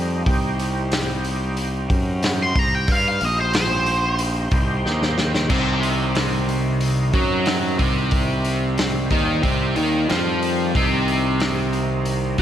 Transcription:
0.00 0.23 F2 medium
0.00 0.23 G3 medium
0.00 0.23 C4 medium
0.00 0.23 D#4 medium
0.26 1.86 C2 medium
0.26 2.86 C4 medium
0.26 2.86 D#4 medium
0.26 2.86 G4 medium
0.26 kick loud
0.26 open hi-hat medium
0.59 open hi-hat medium
0.92 snare loud
0.92 open hi-hat medium
1.24 open hi-hat medium
1.57 open hi-hat medium
1.90 2.52 F#2 loud
1.90 kick loud
1.90 open hi-hat medium
2.23 snare loud
2.23 open hi-hat medium
2.43 2.59 C6 loud
2.56 2.86 C2 medium
2.56 2.73 A#5 medium
2.56 kick loud
2.56 open hi-hat medium
2.75 2.91 G5 medium
2.87 3.19 G2 medium
2.87 3.10 E4 medium
2.87 3.10 G#4 medium
2.87 3.10 C#5 medium
2.87 kick loud
2.87 open hi-hat medium
2.91 3.06 F5 loud
3.08 5.47 D#4 medium
3.08 5.47 G4 medium
3.08 5.47 C5 medium
3.08 3.22 F5 loud
3.21 4.48 A#1 loud
3.21 open hi-hat medium
3.25 3.39 D#5 loud
3.41 3.55 C5 medium
3.53 4.19 C5 loud
3.53 snare loud
3.53 open hi-hat medium
3.86 open hi-hat medium
4.19 open hi-hat medium
4.51 4.83 C2 loud
4.51 kick loud
4.51 open hi-hat medium
4.86 5.47 D#2 loud
4.86 snare medium
5.02 snare medium
5.18 snare medium
5.35 snare medium
5.50 7.10 C2 medium
5.50 7.13 C3 medium
5.50 8.10 D#3 medium
5.50 7.13 C4 medium
5.50 8.10 C4 medium
5.50 8.10 D#4 medium
5.50 kick loud
5.50 crash loud
5.83 open hi-hat medium
6.15 snare loud
6.15 open hi-hat medium
6.49 open hi-hat medium
6.81 open hi-hat medium
7.13 7.76 F#2 loud
7.13 7.79 F#3 medium
7.13 7.79 F#4 loud
7.13 kick loud
7.13 open hi-hat medium
7.46 snare loud
7.46 open hi-hat medium
7.79 9.07 C2 medium
7.79 9.10 C3 medium
7.79 9.10 C4 medium
7.79 kick loud
7.79 open hi-hat medium
8.11 10.72 D#3 medium
8.11 10.72 G3 medium
8.11 10.72 C4 medium
8.11 kick medium
8.11 open hi-hat medium
8.45 open hi-hat medium
8.78 snare loud
8.78 open hi-hat medium
9.11 9.42 D#2 loud
9.11 9.43 D#3 medium
9.11 9.43 D#4 medium
9.11 kick loud
9.11 open hi-hat medium
9.43 9.75 C2 medium
9.43 9.75 C3 medium
9.43 9.76 C4 medium
9.43 kick medium
9.43 open hi-hat medium
9.76 10.08 D#2 medium
9.76 10.08 D#3 medium
9.76 10.09 D#4 medium
9.76 open hi-hat medium
10.09 10.72 F2 medium
10.09 10.74 F3 medium
10.09 10.75 F4 loud
10.09 snare medium
10.09 open hi-hat medium
10.42 open hi-hat medium
10.75 12.35 C2 medium
10.75 12.38 C3 medium
10.75 12.41 D#3 medium
10.75 12.39 C4 medium
10.75 12.41 C4 medium
10.75 12.41 D#4 medium
10.75 kick loud
10.75 open hi-hat medium
11.08 open hi-hat medium
11.40 snare loud
11.40 open hi-hat medium
11.73 open hi-hat medium
12.05 open hi-hat medium
12.38 open hi-hat medium

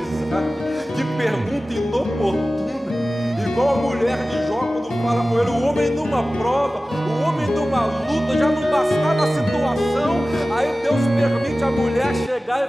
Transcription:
0.04 0.28 D#2 medium
0.04 0.92 A#4 medium
0.31 0.49 D#4 medium
0.60 0.78 D#4 medium
0.89 1.49 D#3 medium
0.89 1.24 F#4 medium
0.89 1.47 B4 medium
1.46 1.97 D#2 medium
1.46 1.64 B3 medium
1.76 1.93 G#4 medium
2.05 2.29 D#2 medium
2.05 2.22 A#3 medium
2.05 2.92 C#5 medium
2.33 2.67 D#4 medium
2.90 3.49 A#2 medium
2.90 3.25 A#3 medium
2.90 3.35 D#5 medium
3.34 3.93 F5 medium
3.46 3.97 D#2 medium
3.46 3.64 F#4 medium
3.75 4.10 A#3 medium
3.91 4.05 C#5 medium
4.04 4.29 D#2 medium
4.04 4.59 D#5 medium
4.32 4.50 D#4 medium
4.61 4.79 D#4 medium
4.90 5.50 A#2 medium
4.90 5.25 F#4 medium
4.90 5.73 F5 medium
5.48 5.98 D#2 medium
5.48 5.65 C#4 medium
5.76 5.93 A#4 medium
6.05 6.30 D#2 medium
6.05 6.22 B3 medium
6.05 6.87 G#4 medium
6.34 6.69 F#4 medium
6.89 7.49 D#3 medium
6.89 7.26 B3 medium
6.89 7.49 B4 medium
7.47 7.97 D#2 medium
7.47 7.65 G#4 medium
7.47 8.05 C#5 medium
7.76 8.11 B3 medium
8.03 8.30 D#2 medium
8.03 9.76 D#5 medium
8.33 8.51 D#4 medium
8.62 8.79 D#4 medium
8.62 8.89 F#4 medium
8.91 9.50 D#3 medium
8.91 9.25 F#4 medium
8.91 9.20 G#4 medium
9.19 9.32 A#4 medium
9.47 9.97 D#2 medium
9.47 9.65 B3 medium
9.47 10.01 B4 medium
9.76 9.94 G#4 medium
9.76 10.09 G#4 medium
10.04 10.30 D#2 medium
10.04 10.22 C#4 medium
10.04 10.94 A#4 medium
10.33 10.68 F#4 medium
10.91 11.40 A#2 medium
10.91 11.08 C#4 medium
10.91 11.50 C#5 loud
11.19 11.53 F#4 medium
11.46 11.96 D#2 medium
11.46 12.04 A#4 medium
11.77 11.94 A#3 medium
12.04 12.26 D#2 medium
12.04 12.26 F#4 medium
12.04 12.26 A#4 medium

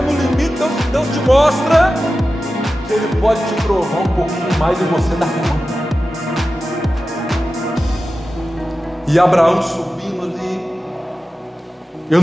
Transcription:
0.00 0.31 F2 loud
0.00 0.29 F3 medium
0.00 0.30 G#3 medium
0.00 4.01 G#3 medium
0.00 0.29 C4 medium
0.00 0.30 C4 medium
0.00 0.30 F4 medium
0.00 0.30 C5 medium
0.00 0.30 G#5 loud
0.10 open hi-hat loud
0.33 0.65 G#3 loud
0.33 4.01 A#3 medium
0.33 4.01 C#4 medium
0.33 0.65 C#4 medium
0.33 0.65 F4 medium
0.33 0.65 A#4 medium
0.33 0.65 F5 loud
0.33 kick loud
0.56 open hi-hat loud
0.68 1.00 G#3 loud
0.68 1.00 C#4 medium
0.68 1.00 F4 medium
0.68 1.00 A#4 medium
0.68 1.00 F5 loud
0.79 kick loud
0.79 clap loud
1.03 1.35 G#3 medium
1.03 1.35 C#4 medium
1.03 1.35 F4 medium
1.03 1.35 A#4 medium
1.03 1.35 G5 loud
1.03 open hi-hat loud
1.26 kick loud
1.38 1.70 G#3 medium
1.38 1.70 C#4 medium
1.38 1.70 F4 medium
1.38 1.70 A#4 medium
1.38 1.70 G#5 medium
1.49 open hi-hat loud
1.72 1.93 G#3 loud
1.72 1.93 C#4 medium
1.72 1.93 F4 medium
1.72 1.93 A#4 medium
1.72 1.93 D#5 loud
1.72 kick loud
1.72 clap loud
1.96 2.16 G#3 loud
1.96 2.16 C#4 medium
1.96 2.16 F4 medium
1.96 2.16 A#4 medium
1.96 2.16 F5 loud
1.96 open hi-hat loud
2.19 2.51 G#3 loud
2.19 2.51 C#4 medium
2.19 2.51 F4 medium
2.19 2.51 A#4 medium
2.19 2.51 F5 loud
2.19 kick loud
2.42 open hi-hat loud
2.54 2.86 G#3 medium
2.54 2.86 C#4 medium
2.54 2.86 F4 medium
2.54 2.86 A#4 medium
2.54 2.86 F5 loud
2.65 kick loud
2.65 clap loud
2.89 3.21 G#3 medium
2.89 3.21 C#4 medium
2.89 3.21 F4 medium
2.89 3.21 A#4 medium
2.89 3.21 G5 loud
2.89 open hi-hat loud
3.12 kick loud
3.24 3.56 G#3 medium
3.24 3.56 C#4 medium
3.24 3.56 F4 medium
3.24 3.56 A#4 medium
3.24 3.56 G#5 medium
3.35 open hi-hat loud
3.58 3.79 G#3 loud
3.58 3.79 C#4 medium
3.58 3.79 F4 medium
3.58 3.79 A#4 medium
3.58 3.79 D#5 loud
3.58 kick loud
3.58 clap loud
3.82 4.02 G#3 loud
3.82 4.02 C#4 medium
3.82 4.02 F4 medium
3.82 4.02 A#4 medium
3.82 4.02 F5 loud
3.82 open hi-hat loud
4.05 7.73 D#3 medium
4.05 4.37 A#3 loud
4.05 7.73 D#4 medium
4.05 4.37 D#4 medium
4.05 7.73 F4 medium
4.05 4.37 F4 medium
4.05 7.73 A#4 medium
4.05 4.37 D#5 medium
4.05 4.37 F5 loud
4.05 kick loud
4.28 open hi-hat loud
4.40 4.72 A#3 loud
4.40 4.72 D#4 medium
4.40 4.72 F4 medium
4.40 4.72 D#5 medium
4.40 4.72 F5 loud
4.51 kick loud
4.51 clap loud
4.75 5.07 A#3 medium
4.75 5.07 D#4 medium
4.75 5.07 F4 medium
4.75 5.07 D#5 medium
4.75 5.07 G5 loud
4.75 open hi-hat loud
4.98 kick loud
5.10 5.42 A#3 medium
5.10 5.42 D#4 medium
5.10 5.42 F4 medium
5.10 5.42 D#5 medium
5.10 5.42 G#5 medium
5.21 open hi-hat loud
5.45 5.65 A#3 loud
5.45 5.65 D#4 medium
5.45 5.65 F4 medium
5.45 5.65 D#5 medium
5.45 5.65 F5 loud
5.45 kick loud
5.45 clap loud
5.68 5.88 A#3 loud
5.68 5.88 D#4 medium
5.68 5.88 F4 medium
5.68 5.88 D#5 medium
5.68 5.88 F5 loud
5.68 open hi-hat loud
5.91 6.23 A#3 loud
5.91 6.23 D#4 medium
5.91 6.23 F4 medium
5.91 6.23 D#5 medium
5.91 6.23 F5 loud
5.91 kick loud
6.14 open hi-hat loud
6.26 6.58 A#3 loud
6.26 6.58 D#4 medium
6.26 6.58 F4 medium
6.26 6.58 D#5 medium
6.26 6.58 F5 loud
6.38 kick loud
6.38 clap loud
6.61 6.93 A#3 medium
6.61 6.93 D#4 medium
6.61 6.93 F4 medium
6.61 6.93 D#5 medium
6.61 6.93 G5 loud
6.61 open hi-hat loud
6.84 kick loud
6.96 7.28 A#3 medium
6.96 7.28 D#4 medium
6.96 7.28 F4 medium
6.96 7.28 D#5 medium
6.96 7.28 G#5 medium
6.96 clap soft
7.07 open hi-hat loud
7.31 7.51 A#3 loud
7.31 7.51 D#4 medium
7.31 7.51 F4 medium
7.31 7.51 D#5 medium
7.31 7.51 F5 loud
7.31 kick loud
7.31 clap loud
7.54 7.74 A#3 loud
7.54 7.74 D#4 medium
7.54 7.74 F4 medium
7.54 7.74 D#5 medium
7.54 7.74 F5 loud
7.54 open hi-hat loud
7.77 7.99 G#1 medium
7.77 7.95 G#3 medium
7.77 7.95 C4 medium
7.77 7.95 D#4 medium
7.77 7.95 C5 medium
7.77 7.95 D#5 loud
7.77 kick loud
7.77 crash medium
7.77 impact medium

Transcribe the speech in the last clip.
no limite, Deus, Deus te mostra que Ele pode te provar um pouquinho mais e você dá conta. E Abraão subindo ali, eu